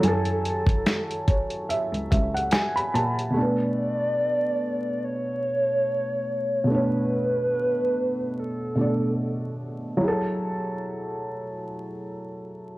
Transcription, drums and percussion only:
0.03 closed hi-hat medium
0.25 closed hi-hat soft
0.45 closed hi-hat medium
0.66 kick medium
0.66 closed hi-hat soft
0.86 snare loud
0.86 closed hi-hat medium
1.11 closed hi-hat soft
1.28 kick medium
1.28 closed hi-hat medium
1.50 closed hi-hat soft
1.70 closed hi-hat medium
1.94 closed hi-hat soft
2.12 kick medium
2.12 closed hi-hat medium
2.37 closed hi-hat medium
2.51 snare loud
2.51 closed hi-hat medium
2.77 closed hi-hat soft
2.95 closed hi-hat medium
3.19 closed hi-hat soft

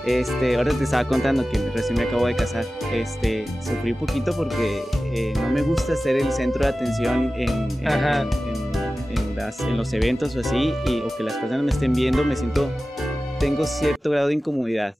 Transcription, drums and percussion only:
0.09 closed hi-hat medium
0.27 closed hi-hat medium
0.50 closed hi-hat soft
0.70 kick medium
0.70 cross-stick loud
0.70 closed hi-hat medium
0.93 closed hi-hat medium
1.13 closed hi-hat medium
1.36 closed hi-hat soft
1.54 kick loud
1.54 closed hi-hat medium
1.77 closed hi-hat medium
1.96 kick medium
1.96 closed hi-hat medium
2.19 closed hi-hat soft
2.39 kick loud
2.39 cross-stick loud
2.39 closed hi-hat medium
2.62 closed hi-hat medium
2.81 closed hi-hat medium
3.24 kick loud
3.24 closed hi-hat medium
3.47 closed hi-hat medium
3.65 closed hi-hat medium
4.08 kick loud
4.08 cross-stick loud
4.08 closed hi-hat medium
4.31 closed hi-hat medium
4.50 cross-stick medium
4.50 open hi-hat medium
4.93 kick loud
4.93 closed hi-hat medium
5.16 closed hi-hat medium
5.35 kick medium
5.35 closed hi-hat medium
5.58 closed hi-hat soft
5.77 kick loud
5.77 cross-stick loud
5.77 closed hi-hat medium
6.01 closed hi-hat soft
6.20 closed hi-hat medium
6.63 kick loud
6.63 closed hi-hat medium
6.86 closed hi-hat medium
7.05 closed hi-hat medium
7.47 kick medium
7.47 cross-stick loud
7.47 closed hi-hat loud
7.70 closed hi-hat medium
7.89 cross-stick medium
7.89 closed hi-hat medium
8.13 cross-stick medium
8.32 kick loud
8.32 closed hi-hat medium
8.55 closed hi-hat medium
8.74 kick medium
8.74 closed hi-hat medium
8.97 closed hi-hat soft
9.16 kick loud
9.16 cross-stick loud
9.16 closed hi-hat medium
9.40 closed hi-hat soft
9.58 closed hi-hat medium
10.02 kick loud
10.02 closed hi-hat medium
10.25 closed hi-hat medium
10.44 closed hi-hat medium
10.86 kick medium
10.86 cross-stick loud
10.86 closed hi-hat medium
11.09 closed hi-hat medium
11.29 closed hi-hat medium
11.71 kick loud
11.71 closed hi-hat medium
11.94 closed hi-hat medium
12.13 kick medium
12.13 closed hi-hat medium
12.56 kick loud
12.56 cross-stick loud
12.56 closed hi-hat medium
12.79 closed hi-hat soft
12.97 closed hi-hat medium
13.41 kick loud
13.41 closed hi-hat medium
13.63 closed hi-hat medium
13.82 closed hi-hat medium

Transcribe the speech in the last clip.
Este, ahora te estaba contando que recién me acabo de casar. Este, sufrí un poquito porque eh, no me gusta ser el centro de atención en, en, en, en, las, en los eventos o así, y, o que las personas me estén viendo, me siento tengo cierto grado de incomodidad.